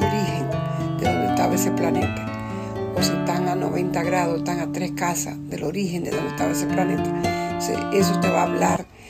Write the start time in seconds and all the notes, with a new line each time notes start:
0.01 C#3 A4
0.28 E4
0.52 E3
0.80 E4
1.05 B2 F#5
1.29 D4
1.52 G3
1.77 G4
1.95 F#5
2.02 A2 E5
2.27 C#4
2.50 G3
2.75 G4
2.97 D3 F#3 D4
3.01 E5
4.04 D5
6.12 D3 A4
6.39 D4
6.69 F3
6.98 F4
7.23 D4 F5
7.50 F4
7.74 D4
8.00 F3
8.23 D4 E5
8.46 F4
8.69 F3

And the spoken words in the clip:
origen de donde estaba ese planeta. O si están a 90 grados, están a tres casas del origen de donde estaba ese planeta. eso te va a hablar